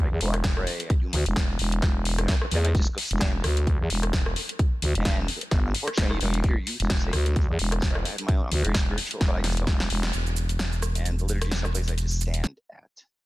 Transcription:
0.11 E2
0.21 E1, open hi-hat
0.34 cross-stick, closed hi-hat
0.44 kick, snare, closed hi-hat
0.57 cross-stick
0.67 open hi-hat
0.80 closed hi-hat
0.90 kick, closed hi-hat
1.13 D2, open hi-hat
1.26 E1, closed hi-hat
1.36 kick, snare, closed hi-hat
1.59 E1, open hi-hat
1.72 closed hi-hat
1.82 E1, kick, snare, closed hi-hat
2.05 open hi-hat
2.18 cross-stick, closed hi-hat
2.28 kick, snare, closed hi-hat
2.41 cross-stick
2.51 E2, open hi-hat
2.65 closed hi-hat
2.75 E1, kick, closed hi-hat
2.98 open hi-hat
3.11 E1, closed hi-hat
3.21 kick, snare, closed hi-hat
3.44 D2, cross-stick, open hi-hat
3.57 closed hi-hat
3.67 kick, closed hi-hat
3.80 E2
3.90 E1, open hi-hat
4.03 cross-stick, closed hi-hat
4.13 kick, snare, closed hi-hat
4.26 cross-stick
4.36 open hi-hat
4.49 closed hi-hat
4.59 kick, closed hi-hat
4.82 D2, open hi-hat
4.95 E1, closed hi-hat
5.05 kick, snare, closed hi-hat
5.28 open hi-hat
5.41 closed hi-hat
5.51 G1, kick, snare, closed hi-hat
5.75 open hi-hat
5.88 cross-stick, closed hi-hat
5.97 E1, kick, snare, closed hi-hat
6.11 cross-stick
6.21 E1, open hi-hat
6.34 closed hi-hat
6.44 E1, kick, closed hi-hat
6.67 open hi-hat
6.80 E1, closed hi-hat
6.90 kick, snare, closed hi-hat
7.13 D2, cross-stick, open hi-hat
7.26 closed hi-hat
7.36 kick, closed hi-hat
7.49 E2
7.59 E1, open hi-hat
7.72 cross-stick, closed hi-hat
7.82 kick, snare, closed hi-hat
7.95 cross-stick
8.05 open hi-hat
8.18 closed hi-hat
8.28 kick, closed hi-hat
8.52 D2, open hi-hat
8.65 E1, closed hi-hat
8.75 kick, snare, closed hi-hat
8.98 open hi-hat
9.11 closed hi-hat
9.21 E1, kick, snare, closed hi-hat
9.44 snare, open hi-hat
9.57 closed hi-hat
9.67 E1, kick, snare, closed hi-hat
9.80 snare
9.90 E1, open hi-hat
10.03 snare, closed hi-hat
10.13 E1, closed hi-hat, cabasa
10.27 cabasa
10.37 cabasa
10.49 closed hi-hat, cabasa
10.59 snare, closed hi-hat, cabasa
10.73 cabasa
10.82 cross-stick, cabasa
10.95 closed hi-hat, cabasa
11.05 closed hi-hat, cabasa
11.19 cabasa
11.29 cabasa
11.42 cross-stick, closed hi-hat, cabasa
11.51 snare, closed hi-hat, cabasa
11.65 cross-stick, cabasa
11.75 cabasa
11.88 closed hi-hat, cabasa
11.98 closed hi-hat, cabasa
12.11 cabasa
12.21 cabasa
12.34 closed hi-hat, cabasa
12.44 snare, closed hi-hat, cabasa

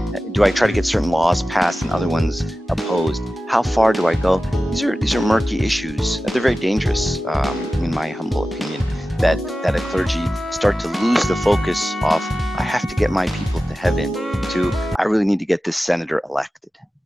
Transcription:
Already playing: B3 C#4 E4 F#4
0.07 closed hi-hat
0.16 closed hi-hat
0.36 C#2, kick, closed hi-hat
0.44 B3 C#4 E4 F#4, muted slap bass stroke, snare, clap, closed hi-hat
0.65 A2, closed hi-hat
0.74 kick, closed hi-hat
0.94 A1, kick, closed hi-hat
1.04 closed hi-hat
1.23 muted slap bass stroke, closed hi-hat
1.32 B1 B3 C#4 E4 F#4, kick, closed hi-hat
1.52 closed hi-hat
1.62 muted slap bass stroke, snare, clap, closed hi-hat
1.81 A1, closed hi-hat
1.90 G#1 B3 D#4 F#4 G4, closed hi-hat
1.98 G#4
2.10 closed hi-hat
2.20 kick, closed hi-hat
2.39 G#1, closed hi-hat
2.49 closed hi-hat
2.68 G#1, closed hi-hat
2.78 B3 D#4 F#4 G#4, snare, clap, closed hi-hat
2.98 closed hi-hat
3.07 B1 B5, kick, closed hi-hat
3.26 closed hi-hat
3.36 G#5, closed hi-hat
3.56 closed hi-hat
3.65 B3 D#4 F#4 G#4 F#5, kick, closed hi-hat
3.85 closed hi-hat
3.94 G#5, snare, clap, closed hi-hat
4.14 G#1, kick, closed hi-hat
4.23 F#1 D#5, closed hi-hat
4.43 E1, closed hi-hat
4.53 F#1 A3 C#4 E4 G#4, kick, closed hi-hat
4.72 closed hi-hat
4.82 closed hi-hat
5.01 C#2, kick, closed hi-hat
5.11 A3 C#4 E4 G#4, snare, clap, closed hi-hat
5.31 F#2, closed hi-hat
5.40 kick, closed hi-hat
5.59 F#1, kick, closed hi-hat
5.69 closed hi-hat
5.89 muted slap bass stroke, closed hi-hat
5.98 A1 A3 C#4 E4 A4, kick, closed hi-hat
6.18 closed hi-hat
6.28 muted slap bass stroke, snare, clap, closed hi-hat
6.47 F#1, closed hi-hat
6.57 closed hi-hat
6.76 F#1, closed hi-hat
6.85 E1 B3 D#4 F#4 G#4, kick, closed hi-hat
7.05 E1, closed hi-hat
7.15 closed hi-hat
7.35 E1, kick, closed hi-hat
7.44 B3 D#4 F#4 G#4, snare, clap, closed hi-hat
7.64 closed hi-hat
7.73 F#1, kick, closed hi-hat
7.93 snare, closed hi-hat
8.02 closed hi-hat
8.22 closed hi-hat
8.31 B3 D#4 F#4 G#4, kick, closed hi-hat
8.51 snare, closed hi-hat
8.61 snare, clap, closed hi-hat
8.80 E1, kick, closed hi-hat
8.90 F#1, closed hi-hat
9.10 G#1, closed hi-hat
9.19 A1 B3 C#4 E4 F#4, kick, closed hi-hat, shaker
9.38 closed hi-hat, shaker
9.44 B3 C#4 D#4
9.48 C#4 E4 F#4, closed hi-hat, shaker
9.68 C#2, kick, closed hi-hat, shaker
9.77 snare, clap, closed hi-hat, shaker
9.97 B1, closed hi-hat, shaker
10.06 E4, kick, open hi-hat
10.26 A1, kick, closed hi-hat, shaker
10.36 closed hi-hat, shaker
10.55 muted slap bass stroke, closed hi-hat, shaker
10.65 A1, kick, closed hi-hat, shaker
10.84 closed hi-hat, shaker
10.94 F#4, snare, clap, closed hi-hat, shaker
11.13 closed hi-hat, shaker
11.23 G#1 G#3 B3 D#4 F#4, closed hi-hat, shaker
11.43 F#1, closed hi-hat, shaker
11.48 F4 F#4, shaker
11.52 G#1, kick, closed hi-hat
11.71 closed hi-hat, shaker
11.81 G#3 B3 D#4 F#4, closed hi-hat, shaker
12.01 F#1, closed hi-hat, shaker
12.11 snare, clap, closed hi-hat, shaker
12.30 F#1, closed hi-hat, shaker
12.39 kick, open hi-hat
12.59 B1, closed hi-hat, shaker
12.69 closed hi-hat, shaker
12.88 muted slap bass stroke, closed hi-hat, shaker
12.97 G#1, kick, closed hi-hat, shaker
13.17 closed hi-hat, shaker
13.27 G#1, snare, clap, closed hi-hat, shaker
13.46 kick, closed hi-hat, shaker
13.56 E1, closed hi-hat, shaker
13.76 closed hi-hat, shaker
13.85 F#1 A3 C#4 E4 G#4, kick, closed hi-hat, shaker
14.04 closed hi-hat, shaker
14.14 A3 C#4 E4 B4, closed hi-hat, shaker
14.34 B1, kick, closed hi-hat, shaker
14.43 snare, clap, closed hi-hat, shaker
14.63 A1, closed hi-hat, shaker
14.72 E4, kick, open hi-hat
14.92 kick, closed hi-hat, shaker

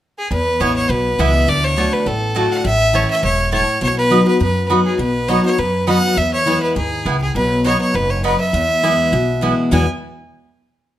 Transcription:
0.18 G#4
0.31 E2 B4
0.60 A1 E3 G#3 B3 E4 B4 C#5 G#5
0.76 C#5
0.89 B1 B2 B4
1.19 C#2 E3 G#3 B3 E4 B4 E5 G#5
1.48 D2 D3 D5
1.64 C#5
1.76 D3 A3 D4 F#4 D5 A5
1.93 B4
2.06 A1 A2 A4
2.35 D3 A3 D4 F#4 D5 A5
2.52 F#5
2.65 A1 A2 E5
2.93 E3 A3 C#4 E4 C#5 A5
3.10 E5
3.23 E1 G#2 C#5
3.52 A2 A3 E4 C#5 A5
3.81 B1 B2 C#5
3.98 B4
4.10 F#3 B3 D#4 F#4 D#5 B5
4.26 D#4 F#4 B4
4.40 F#2 B4
4.70 F#3 B3 D#4 F#4 D#5 B5
4.85 G#4
4.99 B1 B2 B4
5.28 F#3 B3 D#4 F#4 C#5 D#5 B5
5.44 D#4 F#4 C#5
5.58 F#2 B4
5.87 F#3 B3 D#4 F#4 D#5 F#5 B5
6.17 E2 E5
6.33 C#5
6.46 E3 G#3 B3 E4 B4 G#5
6.62 B4
6.76 D#2 G#2 G#4
7.05 C#2 A2 B3 E4 B4 G#5
7.22 G#4
7.35 B1 B2 B4
7.64 F#3 B3 D#4 F#4 C#5 D#5 B5
7.81 C#5
7.94 F#1 G#2 B4
8.10 C#5
8.24 F#2 B3 F#4 B4 D#5 B5
8.40 E5
8.53 E2
8.83 E3 G#3 B3 E4 B4 G#5
9.12 B1 B2
9.41 E3 G#3 B3 E4 B4 G#5
9.71 E2 B2 E3 G#3 B3 E4 B4 G#5

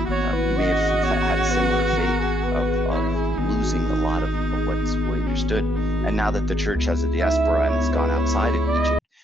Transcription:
0.08 G#1 B3 F#4 C#5
0.31 E4 B4
0.56 C#4 D#5
0.79 G#4
1.02 B3 C#5
1.26 G#4
1.49 B3 B4
1.72 G#4
1.96 B3 A#4
2.20 G#4
2.44 B3 B4
2.67 G#4
2.91 B3 E4 C#5
3.14 G#4
3.37 G#1 B3 D#4
3.62 F#4
3.86 D#4
4.10 G#4
4.34 B3
4.57 G#4
4.80 B3
5.04 F#4
5.27 B3 C#4
5.52 B3 G#4
5.76 B3 D#4
6.00 F#4
6.26 B3
6.50 G#4
6.74 C#2 B3 E4
6.97 G#4
7.20 D#4 E5
7.45 G#4
7.68 B3 C#5
7.93 G#4 B4
8.18 B3 C#5
8.42 G#4
8.67 B3 D#5
8.90 G#4

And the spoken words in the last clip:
uh, we may have had a similar fate of, of losing a lot of, of what's we understood. And now that the church has a diaspora and has gone outside of Egypt,